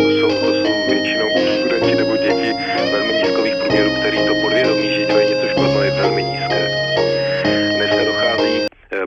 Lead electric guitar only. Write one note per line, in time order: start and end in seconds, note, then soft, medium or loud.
0.00 0.31 A#4 medium
0.30 0.66 C5 medium
0.65 0.86 D#5 medium
0.89 1.55 D#5 medium
1.37 1.83 C5 medium
1.84 2.26 C#5 medium
2.30 2.78 F5 medium
2.78 3.20 D#5 medium
3.24 3.67 C#5 medium
3.70 4.17 D#5 medium
4.18 4.60 D#5 medium
4.64 5.09 C5 medium
5.11 5.57 C5 medium
5.58 6.05 C#5 medium
6.03 6.47 F5 loud
6.50 6.96 D#5 medium
6.97 7.40 C#5 medium
7.45 7.91 D#5 medium
7.92 8.35 D#5 medium
8.38 8.68 C5 medium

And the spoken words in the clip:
to jsou, to jsou většinou studenti nebo děti velmi nízkových průměrů, který to podvědomí, že dělají něco špatného, je velmi nízké. Dneska dochází eh,